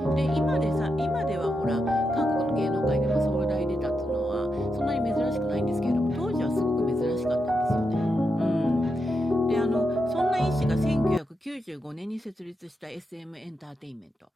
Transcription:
0.05 D#2 C#5
0.28 F5
0.36 D#4
0.53 C#5
0.74 G4
0.99 F5
1.22 C#5
1.44 G4
1.64 A#2
1.87 G5
2.10 F5
2.18 D#4
2.36 C#5
2.51 A#2
2.58 G4
2.83 C#2 C5
3.09 D#5
3.15 D#4
3.34 C5
3.60 F4
3.83 D#5
4.09 C5
4.33 F4
4.57 G#2
4.81 F5
5.09 D#5
5.16 D#4
5.35 C5
5.53 G#2
5.62 F4
5.84 E2
6.08 B2
6.33 D#4
6.56 F#4
6.80 G#4
7.01 B4
7.25 D#5
7.48 F#5
7.70 A2
7.93 E3
8.17 C#4
8.41 E4
8.64 E2
8.85 B2
9.08 E4
9.30 F#4
9.51 G#4
9.74 D#5
9.96 E5
10.18 F#5
10.39 D2
10.63 A2
10.83 E4
11.04 F#4

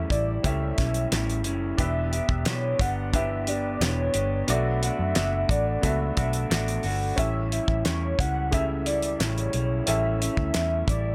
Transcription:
Already playing: A2 G3 C#4 G4 A4 E5
0.10 A1 G3 E4 D5, kick, closed hi-hat
0.43 C#2 A2 G3 C#4 E4 G4 A4 E5, kick, closed hi-hat
0.78 B1 G3 C#4 E4, kick, snare, closed hi-hat
0.94 closed hi-hat
1.11 A1 A2 G3 C#4 E4, snare, clap, closed hi-hat
1.30 closed hi-hat
1.44 F#1 G3 C#4 E4, closed hi-hat
1.77 E1 E3 B3 D4 G4 B4 E5, kick, closed hi-hat
2.11 B3 D4 G4 E5, closed hi-hat
2.29 E1, kick
2.46 B1 E3 B3 D4 G4 C#5, snare, clap, closed hi-hat
2.79 G1 B3 D4 G4 F#5, kick, closed hi-hat
3.13 E3 B3 D4 G4 B4 E5, kick, closed hi-hat
3.47 B3 D4 G4 D5, closed hi-hat
3.81 E1 E3 B3 D4 G4 C#5, snare, clap, closed hi-hat
4.14 G1 B3 D4 G4, closed hi-hat
4.47 B1 B2 A3 B3 D4 F#4 A4 D5 E5, closed hi-hat
4.82 A3 D4 F#4 E5, closed hi-hat
4.99 F#2
5.15 F#1 B2 A3 D4 F#4, snare, clap, closed hi-hat
5.49 A1 A3 D4 F#4 D5, kick, closed hi-hat
5.81 C#2 B2 A3 B3 D4 F#4 A4 E5, kick, closed hi-hat
6.17 B1 A3 D4 F#4, kick, closed hi-hat
6.33 closed hi-hat
6.50 A1 B2 A3 D4 F#4, snare, clap, closed hi-hat
6.68 closed hi-hat
6.83 G1 A3 D4 F#4, open hi-hat
7.16 A1 A2 G3 C#4 E4 G4 A4 E5, kick, closed hi-hat
7.51 G3 C#4 E4 E5, closed hi-hat
7.68 A1, kick
7.85 E2 A2 G3 C#4 E4 C#5, snare, clap, closed hi-hat
8.19 C#2 G3 C#4 E4 F#5, kick, closed hi-hat
8.51 A2 C#3 G3 C#4 E4 G4 A4 E5, kick, closed hi-hat
8.86 G3 E4 D5, closed hi-hat
9.02 closed hi-hat
9.20 A1 A2 G3 C#4 E4 C#5, snare, clap, closed hi-hat
9.38 closed hi-hat
9.53 B1 G3 C#4 E4, closed hi-hat
9.86 A1 A2 G3 C#4 E4 G4 A4 E5, closed hi-hat
10.20 G3 C#4 E4 E5, closed hi-hat
10.37 D2, kick
10.54 E2 A2 G3 C#4 E4, snare, clap, closed hi-hat
10.87 A1 G3 E4 D5, kick, closed hi-hat

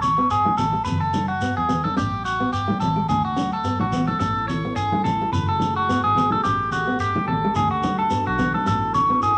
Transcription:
Already playing: A1
0.02 C#5, low conga, shekere
0.18 B3
0.30 G#4, shekere
0.45 A3, high conga
0.57 A1 A4, low conga, shekere
0.73 muted steel-string acoustic guitar stroke
0.85 F#1 B4, low conga, shekere
1.01 A4
1.13 C#4, high conga, shekere
1.28 F#4
1.41 B3, shekere
1.57 E2 G#4
1.69 B3, low conga, shekere
1.84 A4, high conga
1.97 A1 C#4 G4, shekere
2.25 F#4, shekere
2.40 B3
2.53 G4, shekere
2.68 A3, high conga
2.80 A1 A4, low conga, shekere
2.96 G#3
3.09 D2 G#4, low conga, shekere
3.25 F#4
3.36 C#4, high conga, shekere
3.53 A4
3.64 B3, shekere
3.80 A1 F#4, high conga
3.92 B3, low conga, shekere
4.08 A4, high conga
4.20 A1 C#4 E4 A4, shekere
4.48 C#5, low conga, shekere
4.65 B3
4.76 G#4, shekere
4.92 A3, high conga
5.04 A1 A4, low conga, shekere
5.21 muted steel-string acoustic guitar stroke
5.32 F#1 A3 F#4 G#4 B4, low conga, shekere
5.49 A4
5.60 C#4, high conga, shekere
5.76 F#4
5.89 B3, shekere
6.04 G#1 G#4
6.15 B3, low conga, shekere
6.31 A4, high conga
6.44 A1 C#4 G4 A4, shekere
6.71 F#4, low conga, shekere
6.87 B3
6.99 G4, shekere
7.16 A3, high conga
7.28 A1 A4, low conga
7.44 G#3
7.55 D2 D4 F#4 G#4, low conga, shekere
7.71 F#4
7.83 C#4, high conga, shekere
7.99 A4
8.10 B3, shekere
8.27 B1 F#4
8.39 B3, low conga, shekere
8.54 A4, high conga
8.66 A1 C#4 E4 A4, shekere
8.94 C#5, low conga, shekere
9.10 B3
9.22 G#4, shekere

